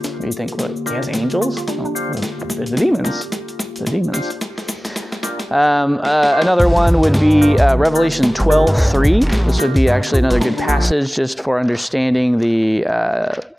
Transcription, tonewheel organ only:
X:1
M:4/4
L:1/16
Q:"Swing 16ths" 1/4=110
K:Gm
V:1 name="Tonewheel organ"
z6 [DFGB] z6 z [DFGc] z | z6 [DFGB] z6 z [DFGc] z | z6 [DFGB] z6 z [DFGc] z | z6 [DFGB] z3 [DFGA]2 z2 [DFGA] z |
z6 [DFGB] z6 z [DFGA] z |]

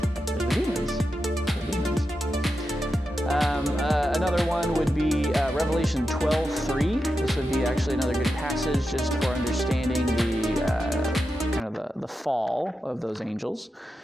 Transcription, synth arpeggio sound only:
X:1
M:4/4
L:1/16
Q:1/4=124
K:Dphr
V:1 name="Synth arpeggio sound"
f d A F D F A d D F A d f d A F | D F A d D F A d f d A F D F A d | D F A d f d A F D F D A D d A D | c G E D C D E G C D E G c G E D |
C D E G C D E G c G E D C D E G | C D E G c G E D C D E G C D E G |]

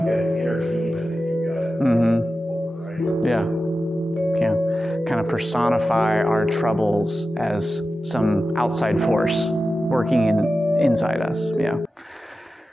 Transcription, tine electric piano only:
X:1
M:4/4
L:1/8
Q:"Swing 16ths" 1/4=81
K:E
V:1 name="Tine electric piano"
[E,EFGc]8 | [E,EFAc]8 | [E,EFGc]6 [E,EFGc]2 | [E,A,EFe]8 |]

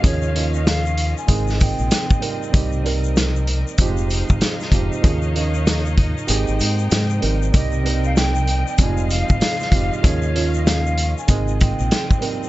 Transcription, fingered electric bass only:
X:1
M:4/4
L:1/16
Q:"Swing 16ths" 1/4=96
K:Fm
V:1 name="Fingered electric bass" clef=bass
E,,6- E,, z A,,,3 B,,, z4 | C,,6- C,, z F,,,3 A,,, z2 F,,, z | E,,6- E,, z A,,, A,,, A,,2 A,,2 A,,,2 | C,,6- C,, z F,,,3 A,,, z2 F,,, z |
E,,6- E,, z A,,,3 B,,, z4 |]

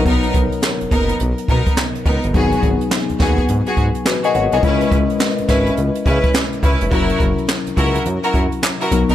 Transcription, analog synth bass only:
X:1
M:4/4
L:1/16
Q:"Swing 16ths" 1/4=105
K:F#mix
V:1 name="Analog synth bass" clef=bass
B,,,2 B,,, z2 F,,, F,,,2 B,,, z B,, z3 C,, =G,,, | G,,,2 G,,, z2 D,, D,,2 G,, z G,, z3 G,,, ^B,,, | C,,2 C,, z2 G,,, G,,,2 C,, z C, z3 C,, ^E,,, | F,,,2 F,,, z2 C,, C,,2 F,, z F,, z3 B,,, A,,, |]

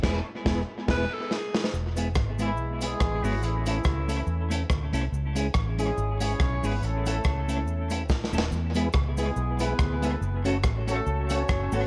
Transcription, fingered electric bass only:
X:1
M:4/4
L:1/8
Q:"Swing" 1/4=141
K:E
V:1 name="Fingered electric bass" clef=bass
E,,, z E,,, z E,,, z3 | E,,,2 G,,,2 B,,,2 A,,, G,,, | A,,,2 C,,2 E,,2 =D,, =C,, | C,,2 A,,,2 G,,,2 B,,, G,,, |
A,,,2 C,,2 E,,2 B,,, D,,, | E,,2 C,,2 B,,,2 =D,,2 | F,,,2 A,,,2 C,,2 F,,, G,,, |]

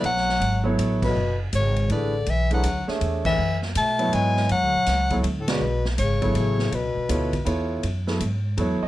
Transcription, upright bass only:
X:1
M:3/4
L:1/8
Q:"Swing" 1/4=162
K:Bdor
V:1 name="Upright bass" clef=bass
B,,,2 G,,,2 A,,,2 | F,,,2 G,,,2 A,,,2 | B,,,2 D,, z E,,2 | F,,2 B,,2 G,,2 |
(3F,, D,, B,,, C,,2 D,,2 | B,,,2 G,,,2 A,,,2 | C,, z D,,2 E,,2 | [K:F#dor] F,,2 G,,2 E,, z |]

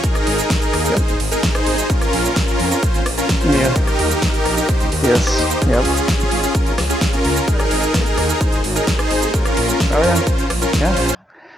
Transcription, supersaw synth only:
X:1
M:4/4
L:1/16
Q:1/4=129
K:Ab
V:1 name="Supersaw synth"
[EAB]6- [EAB] [EAB] [EAc] z2 [EAB] [EAB] [EAc]3 | [DFB]6- [DFB] [DFB] [DFc] z2 [DFB] [DFB] [DFc]3 | [EGB]6- [EGB] [EGB] [EGc] z2 [EGB] [EGB] [EGc]3 | [DFA]6- [DFA] [DFA] [DFB] z2 [DFA] [DFA] [DFB]3 |
[EAB]6- [EAB] [EAB] [EAc] z2 [EAB] [EAB] [EAc]3 | [DFB]6- [DFB] [DFB] [DFc] z2 [DFB] [DFB] [DFc]3 |]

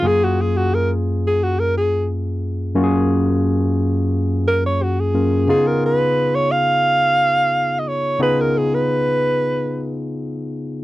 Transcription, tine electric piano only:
X:1
M:4/4
L:1/8
Q:1/4=88
K:C#mix
V:1 name="Tine electric piano"
[F,,A,CEG]8 | [F,,A,CEFG]6- [F,,A,CEFG] [F,,A,CEA] | [C,B,DEG]8 | [C,B,DEG]8 |]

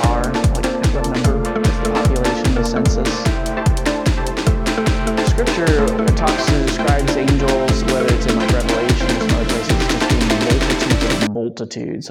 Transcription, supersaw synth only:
X:1
M:4/4
L:1/16
Q:"Swing 16ths" 1/4=149
K:Bblyd
V:1 name="Supersaw synth"
[B,FAdf]3 [B,FAda]3 [B,FAda]3 [B,FAda]3 [B,FAdf]4 | [B,FAdf]3 [B,FAda]3 [B,FAda]3 [B,FAda]3 [B,FAdf]4 | [A,EGce]3 [A,EGca]3 [A,EGca]3 [A,EGca]3 [A,EGce]4 | [A,EGce]3 [A,EGca]3 [A,EGca]3 [A,EGca]3 [A,EGcd] [A,EGcd]2 [A,EGcg] |
[A,Ee]3 [A,EFcg]3 [A,EFcg]3 [A,EFcg]3 [A,EFce]4 | [A,EFce]3 [A,EFcg]3 [A,EFcg]3 [A,EFcg]3 [A,EFce]4 | [B,EGce]3 [B,EGca]3 [B,EGca]3 [B,EGca]3 [B,EGce]4 |]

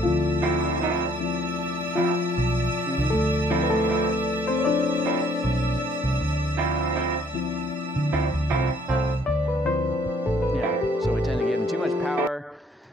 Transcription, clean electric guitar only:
X:1
M:4/4
L:1/16
Q:"Swing 16ths" 1/4=78
K:Dm
V:1 name="Clean electric guitar"
z2 [F,CE]2 [F,CE] z4 z [F,CE] z4 z | z2 [F,CE]2 [F,CE] z4 z [F,CE] z4 z | z2 [F,CE]2 [F,CE] z4 z [F,CE] z [F,CE] z3 | z6 z [F,CE] z6 z [F,CE] |]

